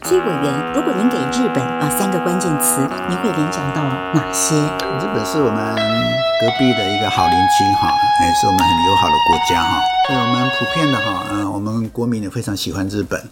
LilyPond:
<<
  \new Staff \with { instrumentName = "Lead electric guitar" } { \time 4/4 \key fis \mixolydian \tempo 4 = 84 r1 | r1 | e''4 fis''4 gis''4 gis''4 | ais''4 fis''4 cis''4. r8 | }
  \new Staff \with { instrumentName = "Fingered electric bass" } { \clef bass \time 4/4 \key fis \mixolydian e,1 | fis,1 | r1 | r1 | }
>>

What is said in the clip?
所以委员，如果您给日本呃三个关键词，您会联想到哪些？日本是我们隔壁的一个好邻居哈，也是我们很友好的国家哈，所以我们普遍的哈，嗯，我们国民也非常喜欢日本。